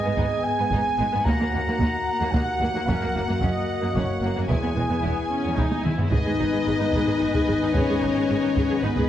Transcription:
Already playing: B3 G#4 D#5 G#5
0.03 G#2 B3
0.17 G#1 G#2 B3 D#4, taiko
0.45 G#5
0.58 G#2 B3
0.70 G#1 G#2 B3 D#4, taiko
0.97 G#1 G#2 G#3 B3
1.12 G#2 B3
1.24 D#2 A#3 D#4 F#4 F#5 A#5, taiko
1.40 D#2 A#3
1.52 D#2 A#3
1.66 D#2 A#3
1.79 D#2 A#3 D#4, taiko
2.20 D#2 A#3
2.32 D#2 A#3 D#4 F#5, taiko
2.60 D#2 A#3
2.74 D#2 A#3
2.86 F#1 F#2 A#3 C#4 A#4, taiko
3.01 F#2 A#3
3.13 F#1 F#2 A#3
3.27 F#2 A#3
3.40 F#1 F#2 A#3 C#4 D#5, taiko
3.81 F#2 A#3
3.94 F#1 F#2 A#3 C#4 C#5, taiko
4.20 F#1 F#2 A#3
4.35 F#2 A#3
4.48 E1 E2 B3 E4 G#4 G#5, taiko
4.53 B3 E4
4.62 E2 B3
4.75 E1 E2 G#3 B3
4.89 E2 B3
5.01 E1 E2 B3 E4, taiko
5.30 C#4
5.43 E2 B3
5.57 E1 E2 D#4 E4, taiko
5.71 taiko high
5.83 E1 E2 G#3 E4, taiko mid
5.97 E2 B3, taiko low
6.09 G#1 G#2 D#3 B3 D#4 G#4 B4 D#5 G#5, taiko
6.25 G#2 G#4
6.39 G#1 G#2 D#4
6.52 G#2 G#4
6.66 G#1 G#2 G#4
6.79 G#2 D#4
6.92 G#1 G#2 G#4, taiko
7.06 G#2 G#4
7.19 G#1 G#2 D#4
7.34 G#2 G#4, taiko
7.47 G#1 G#2 G#4
7.62 G#2 D#4
7.73 G#1 G#2 C#4 G#4 C#5, taiko
7.88 G#2 G#4
8.01 G#1 G#2 D#4
8.15 G#2 G#4
8.28 G#1 G#2 G#4
8.42 G#2 D#4
8.55 G#1 G#2 G#4, taiko
8.70 G#2 G#4
8.82 G#1 G#2 B3 D#4 B4
8.96 G#2 G#4, taiko

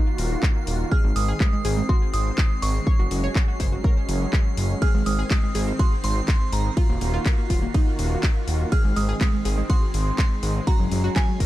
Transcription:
Already playing: D#3 A#3 D#4 F4 F#4 A#5 C7
0.18 D#1, open hi-hat
0.43 kick, clap
0.67 D#1, open hi-hat
0.91 G#3 C4 G#4 F6, kick
1.04 G#1 G#3
1.16 G#1 G#3 D#6, open hi-hat
1.28 G#4
1.40 G#3, kick, clap
1.53 G#3
1.65 G#1 G#4, open hi-hat
1.77 G#3
1.89 F#4 C6, kick
2.13 G#1 D#6, open hi-hat
2.38 kick, clap
2.62 G#1 C#6, open hi-hat
2.87 F#3 C#4 C#5, kick
2.99 F#1 F#4
3.11 F#1 F#4, open hi-hat
3.24 C#5
3.35 F#4, kick, clap
3.48 F#4
3.60 F#1 C5, kick, open hi-hat
3.72 F#4
3.84 A#4, kick
4.09 F#1, open hi-hat
4.33 kick, clap
4.57 F#1, open hi-hat
4.82 D#3 C4 G#4 F6, kick, ride
4.94 G#1 G#3
5.06 G#1 G#3 D#6, open hi-hat
5.19 G#4
5.31 G#3, kick, clap, ride
5.43 G#3
5.55 G#1 G#4, open hi-hat
5.67 G#3
5.79 F#4 C6, kick, ride
6.04 G#1 C6, open hi-hat
6.28 kick, clap, ride
6.52 G#1 A#5, open hi-hat
6.77 A#3 F4 F#4, kick, ride
6.89 D#1 A#3
7.01 D#1 A#3, open hi-hat
7.14 F4
7.26 A#3, kick, clap, ride
7.38 A#3
7.50 D#1 F4, kick, open hi-hat
7.62 A#3
7.74 D#4, kick, ride
7.99 D#1, open hi-hat
8.23 kick, clap, ride
8.48 D#1, open hi-hat
8.72 G#3 C4 G#4 F6, kick, ride
8.84 G#1 G#3
8.96 G#1 G#3 D#6, open hi-hat
9.09 G#4
9.21 G#3, kick, clap, ride
9.33 G#3
9.45 G#1 G#4, open hi-hat
9.58 G#3
9.70 F#4 C6, kick, ride
9.94 G#1, open hi-hat
10.18 C6, kick, clap, ride
10.43 G#1, open hi-hat
10.67 F#3 C#4 F#4 A#5, kick, ride
10.80 F#1 F#3
10.92 F#1 F#3, open hi-hat
11.04 F#4
11.16 F#3 G#5, kick, clap, ride
11.28 F#3
11.40 F#1 A#4, kick, open hi-hat

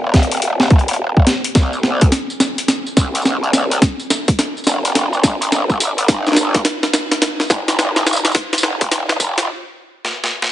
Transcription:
Already playing: D#1
0.14 D#1, kick, snare, closed hi-hat
0.23 closed hi-hat
0.32 closed hi-hat
0.37 closed hi-hat
0.42 closed hi-hat
0.60 snare
0.70 kick, closed hi-hat
0.79 closed hi-hat
0.88 closed hi-hat
0.93 closed hi-hat
0.99 D#1
1.17 kick
1.27 snare, closed hi-hat
1.44 closed hi-hat
1.55 C2, kick, snare, closed hi-hat, tambourine
1.73 tambourine
1.83 snare
2.01 kick, closed hi-hat, tambourine
2.12 snare, closed hi-hat, tambourine
2.30 tambourine
2.40 snare, tambourine
2.58 closed hi-hat, tambourine
2.68 snare, closed hi-hat, tambourine
2.87 tambourine
2.97 C2, kick, snare, closed hi-hat, tambourine
3.15 closed hi-hat, tambourine
3.22 snare, tambourine
3.25 tambourine
3.43 tambourine
3.53 snare, closed hi-hat, tambourine
3.71 closed hi-hat, tambourine
3.82 kick, snare, closed hi-hat, tambourine
4.00 tambourine
4.10 snare, tambourine
4.28 kick, closed hi-hat, tambourine
4.39 snare, closed hi-hat, tambourine
4.57 tambourine
4.64 snare, tambourine
4.67 F1, tambourine
4.85 closed hi-hat, tambourine
4.95 snare, closed hi-hat, tambourine
5.13 tambourine
5.23 G#1, kick, snare, closed hi-hat, tambourine
5.42 closed hi-hat, tambourine
5.52 snare, tambourine
5.70 kick, tambourine
5.80 closed hi-hat, tambourine
5.98 closed hi-hat, tambourine
6.08 G1, kick, snare, closed hi-hat, tambourine
6.27 snare, tambourine
6.28 snare
6.32 snare
6.35 snare
6.37 snare, tambourine
6.54 kick, snare, closed hi-hat
6.65 snare, closed hi-hat, tambourine
6.83 snare, tambourine
6.93 snare, tambourine
7.12 snare, closed hi-hat, tambourine
7.22 snare, closed hi-hat, tambourine
7.40 snare, tambourine
7.42 tambourine
7.45 tambourine
7.47 tambourine
7.49 G1, kick, snare, closed hi-hat, tambourine
7.50 tambourine
7.68 snare, closed hi-hat, tambourine
7.79 snare, tambourine
7.96 snare, tambourine
8.06 snare, tambourine
8.13 tambourine
8.16 tambourine
8.25 snare, closed hi-hat, tambourine
8.32 snare, closed hi-hat, tambourine
8.35 kick, tambourine
8.53 snare, closed hi-hat, tambourine
8.58 tambourine
8.63 F1, snare
8.81 kick, closed hi-hat, tambourine
8.92 snare, closed hi-hat, tambourine
9.09 snare, tambourine
9.20 F1, kick, closed hi-hat, tambourine
9.38 snare, closed hi-hat, tambourine
10.05 snare
10.24 snare
10.42 snare

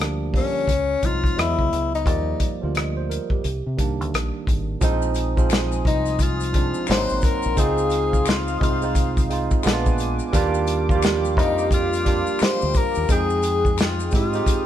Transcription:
Already playing: D2 F3 G3 A#3 D4
0.02 cross-stick
0.33 D3 F3 G3 A#3, kick, open hi-hat
0.37 C#4
0.68 C#2, kick, closed hi-hat
1.02 C2 F3 G#3 C4 D#4 F4, kick, closed hi-hat
1.24 kick, closed hi-hat
1.36 E2 F#3 G#3 B3 E4 D#5, cross-stick, closed hi-hat
1.59 C#2, kick
1.73 C#2, closed hi-hat
1.95 D#4, closed hi-hat
2.05 D#2 F3 G3 A#3 D5, kick, closed hi-hat
2.40 kick, closed hi-hat
2.61 D2 F3 G3 A#3 F4
2.75 D#5, cross-stick, closed hi-hat
2.97 C5
3.10 A#4, closed hi-hat
3.30 G4, kick
3.44 C2, closed hi-hat
3.66 C3
3.77 C2 D#3 G3 A#3 D4, kick, closed hi-hat
4.01 D2, closed hi-hat
4.14 A#1, cross-stick, closed hi-hat
4.47 G#1, kick, closed hi-hat
4.81 A#1 F3 G#3 C4 D#4 C5 G#5 D#6, kick, closed hi-hat, maracas
5.02 maracas
5.14 closed hi-hat, maracas
5.37 F3 G#3 C4 F4, kick, maracas
5.50 finger snap, snare, closed hi-hat, maracas
5.72 maracas
5.85 C2 D#4, kick, closed hi-hat
6.06 closed hi-hat, maracas
6.19 F4, kick, closed hi-hat, maracas
6.40 closed hi-hat, maracas
6.53 F3 G#3 C4 D4, kick, closed hi-hat
6.74 maracas
6.87 G#1 F#3 A#3 C4 D4 A#4 C5 F#5 C6, finger snap, snare, closed hi-hat, maracas
6.97 D#4
7.09 G#1, maracas
7.22 A#4, kick, closed hi-hat, maracas
7.42 A#1, maracas
7.56 C#2 G#3 C4 D#4 F4 G#4 C5 F5 D#6, kick, closed hi-hat, maracas
7.78 maracas
7.90 closed hi-hat, maracas
8.13 kick, maracas
8.26 F4, finger snap, snare, closed hi-hat, maracas
8.48 maracas
8.60 C2 G#3 C4 D#4 F4, kick, closed hi-hat
8.82 G#3 C4 D#4 F4, maracas
8.95 kick, closed hi-hat, maracas
9.17 kick, closed hi-hat, maracas
9.29 G#3 C4 D#4 F4, closed hi-hat
9.51 kick, maracas
9.63 A#1 G#3 B3 D4 E4 B4 G#5 D6, finger snap, snare, closed hi-hat, maracas
9.73 F4
9.86 kick, maracas
9.98 closed hi-hat, maracas
10.19 maracas
10.33 D#2 G3 A#3 D4 F4 G4 F5, kick, closed hi-hat, maracas
10.54 maracas
10.67 closed hi-hat, maracas
10.89 F3 A#3 F4 D5, kick, maracas
10.95 G3
11.02 finger snap, snare, closed hi-hat, maracas
11.25 maracas
11.37 F2 D#4, kick, closed hi-hat
11.58 maracas
11.71 F4, kick, closed hi-hat, maracas
11.93 closed hi-hat, maracas
12.05 G3 A#3 D4 F4, kick, closed hi-hat
12.27 maracas
12.39 finger snap, muted fingered electric bass stroke, snare, closed hi-hat, maracas
12.43 C5
12.62 D2, maracas
12.74 A#4, kick, closed hi-hat, maracas
12.95 D#2, maracas
13.09 F2 G#3 C4 D#4 G#4 G5 D#6, kick, closed hi-hat, maracas
13.30 maracas
13.42 closed hi-hat, maracas
13.65 kick, maracas
13.78 F4, finger snap, snare, closed hi-hat, maracas
14.00 maracas
14.11 G#2 G#3 C4 D#4 G4, kick, closed hi-hat, maracas
14.16 F4
14.33 G#3 C4 D#4 G4, closed hi-hat, maracas
14.46 kick, closed hi-hat, maracas

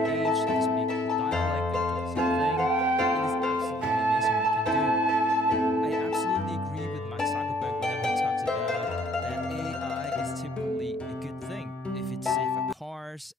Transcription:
Already playing: A2 A3 C4 E4 E5
0.05 E4 A4 E5 A5
0.25 E4 A4 A5
0.47 A3 C4 E4 A4 E5 A5
0.88 E4 A4 E5 A5
1.09 E4 A4 A5
1.31 F2 A4 C5 F5
1.73 A4 C5 F5
1.96 C5 F5
2.15 A3 C4 F4 A4 C5 F5 A5
2.57 A4 C5 F5 G5
2.79 C5 F5
2.98 A3 C4 F4 A4 C5 F5
3.42 A4 C5 F5
3.62 C5 F5
3.81 A2 E4 A4 E5 A5
4.23 E4 A4 E5 A5
4.45 E4 A4 A5
4.65 A3 C4 E4 A4 C5 E5 A5
5.08 E4 A4 E5 A5
5.30 E4 A4 A5
5.49 A3 C4 E4 A4 E5 A5
5.92 E4 A4 E5 A5
6.13 E4 A4 A5
6.35 G2
6.77 D3
7.19 D4 D5 A5
7.61 D3
7.82 D5 G5
8.03 B3 D5 G5
8.46 D3 C5 E5
8.68 C5 F5
8.74 F5
8.83 F2 F5
8.91 F5
8.98 F5
9.06 F5
9.13 F5
9.22 F5
9.29 C3 F5
9.37 F5
9.43 F5
9.51 F5
9.58 F5
9.65 F5
9.72 C4 F5
9.81 F5
9.90 F5
9.96 F5
10.04 F5
10.12 C3 F5
10.18 F5
10.56 A3
11.00 C3
11.42 C3
11.85 G3
12.26 G4 E5 A5
12.68 G3

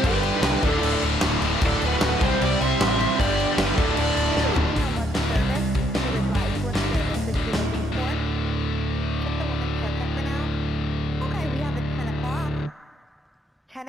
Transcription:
0.03 G1 G2 D3 G3 G4 B4, kick, crash
0.23 crash
0.41 C2, snare, crash
0.62 D1 D2 A2 D3 D4 A4, kick, crash
0.82 D1, crash
1.02 D1, crash
1.21 D1, snare, crash
1.42 D1 D2 A2 D3, crash
1.60 D1 D2 A2 D3, kick, crash
1.66 D4 A4
1.82 D1, crash
1.86 F#4 B4
2.01 D1, snare, crash
2.20 C2 C3 G3 C4, kick, crash
2.24 G4 C5
2.41 C2 G4 D5, crash
2.61 C2 C5 E5, crash
2.80 A1, snare, crash
2.98 C3 G3 C4, crash
3.17 G1 G2 D3 G3 G4 D5, kick, crash
3.40 crash
3.58 G1 G4 B4, snare, crash
3.76 D1 D2 A2 D3 D4 A4, kick, crash
3.95 D1 A4 D5, crash
4.16 D1, crash
4.36 D1, snare
4.55 D1 D2 A2 D3, floor tom
4.76 D1 D2 A2 D3, kick, open hi-hat
4.95 D1 D2 A2, open hi-hat
5.14 D1 D2 A2 D3, snare, open hi-hat
5.36 C2 C3 G3 C4, kick, open hi-hat
5.55 C2 C3 G3, open hi-hat
5.75 C3 G3, kick, open hi-hat
5.94 C2 C3 G3 C4, snare, open hi-hat
6.14 C2 C3 G3, open hi-hat
6.34 G1 G2 D3 G3, kick, open hi-hat
6.54 G1 G2 D3, open hi-hat
6.73 G1 G2 D3 G3, snare, open hi-hat
6.95 D1 D2 A2 D3, kick, open hi-hat
7.14 D1 D2 A2, open hi-hat
7.34 D2 A2 D3, kick, open hi-hat
7.53 D1 D2 A2, snare, open hi-hat
7.73 D1 D2 A2, open hi-hat
7.92 D1 D2 A2
7.96 D3

